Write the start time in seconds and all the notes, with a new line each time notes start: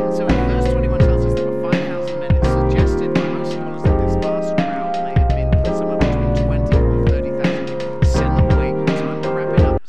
Already playing: F3 G#3 C4 D#4 G4 C5
0.27 B1 D3 A3 B3 C#4 F4 B4, snare, closed hi-hat
0.37 F#4
0.60 B4
0.65 C5, closed hi-hat
0.99 A#1 C#3 G#3 A#3 C4 F4, kick, closed hi-hat
1.37 closed hi-hat
1.72 snare, closed hi-hat
2.08 closed hi-hat
2.30 kick
2.42 C2 D#3 G3 A#3 C4 G4, closed hi-hat
2.77 D#3 G3 A#3 C4 F4, kick, closed hi-hat
3.15 snare, closed hi-hat
3.51 closed hi-hat
3.84 F1 F3 G#3 C4 D#4 G4, kick, closed hi-hat
4.22 D#5, closed hi-hat
4.58 F5, snare, closed hi-hat
4.94 closed hi-hat
5.16 kick
5.29 C2 D#5, closed hi-hat
5.53 kick
5.64 F3 G#3 C4 D#4, closed hi-hat
5.68 G4
5.99 B1 C#3 D3 A3 B3 F4 D5, snare, closed hi-hat
6.09 F#4
6.37 closed hi-hat
6.72 A#1 C#3 G#3 A#3 C4 F4 A#4, kick, closed hi-hat
7.07 C5, kick, closed hi-hat
7.44 snare, closed hi-hat
7.68 closed hi-hat
7.80 closed hi-hat
8.02 kick, closed hi-hat
8.14 C2 D#3 G3 A#3 C4 G4, closed hi-hat
8.39 kick
8.49 D#3 G3 A#3 C4 A#4, kick, closed hi-hat
8.87 A#4 D#5, snare, closed hi-hat
9.23 G4 C5, closed hi-hat
9.46 F4 A#4
9.57 F1 F3 G#3 C4 D#4 G4, kick, closed hi-hat